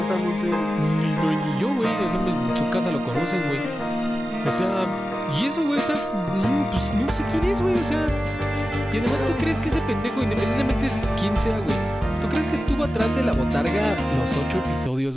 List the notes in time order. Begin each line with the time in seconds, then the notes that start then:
Already playing: G#2 D#3 G#3 A#3 D#4 G#4 C5 G#5 A#5 C6
0.51 A#3 D#4 G#4 C5
1.16 G3 A#3 D#4 C5 G#5
1.49 G3
1.83 A#2 F3 A3 D#4 F4 D#5 F5 D#6
2.16 A#3
2.48 A#3 D#4 F4 D#5
3.14 D#3 A#3 D4 F4 F5
3.65 C4
3.79 A#3 D#4 F4 D#5
4.31 A3
4.46 A#2 A#3 D#4 F4 D#5 D6
4.81 G3
5.11 A#3 D#4 F4 D#5
5.76 A#3 D#4 F4 D#5, snare
5.94 snare
6.28 high tom
6.42 G3 A#3 D#4 F4 D#5, mid tom
6.76 G3, floor tom
6.93 floor tom
7.08 G1 G2 A#2 D3 G3 A3 A#3 D4 G4 A4 D5 G5 A5, kick, ride
7.42 G3 A#3 D4 A4, kick, ride
7.59 G1
7.73 G1 G3 A#3 D4 G4 A4 C#5, snare, ride
7.82 D5
8.08 G1 D4, kick, ride
8.25 snare
8.39 G1 A#3 G4 A4 D5, ride
8.72 G1 G3 A#3 D4 A4, ride
9.05 G1 G3 A#3 C4 D4 G4 A4 C5, snare, ride
9.39 G1 G3 A3 A#3 D4 A4, ride
9.72 G1 G2 D3 G3 A#3 D4 G4 A4 D5, kick, ride
10.05 G3 A3 A#3 D4 A4, ride
10.21 G1
10.37 G1 A#2 G3 A#3 D4 G4 A4 D5, snare, ride
10.70 G1, kick, ride
10.87 snare, ride
11.02 G1 A#2 G4 A4 D5, kick, ride
11.35 G1 G3 A#3 D4 A4, kick, ride
11.68 G1 G3 A#3 D4 G4 A4 D5, snare, ride
12.01 D#2 A#2 F3 G3 A#3 D#4 F4 D#5 F5, kick, ride
12.34 D#3 F3 A3 A#3 D#4 F4, ride
12.66 A#3 D#4 F4, kick, ride
12.84 D#2
12.99 D#2 F3 A#3 D#4 F4 D#5, snare, ride
13.33 D#2, kick, ride
13.50 snare
13.65 D#2 D#3 A#3 D4 F4 F5, ride
13.98 D#2 A#3 C4 D#4 F4, ride
14.30 D#2 F3 A#3 D#4 F4 C5, snare, ride
14.64 D#2 A#3 D#4 F4, ride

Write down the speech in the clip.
neta no sé, güey. Ni, no, ni yo, güey. O sea, en su casa lo conocen, güey. O sea, y eso, güey. O sea, mm, pues no sé quién es, güey. O sea, y además, Pero, ¿tú crees no, que ese pendejo, independientemente de quién sea, güey? ¿Tú crees que estuvo atrás de la botarga los ocho episodios,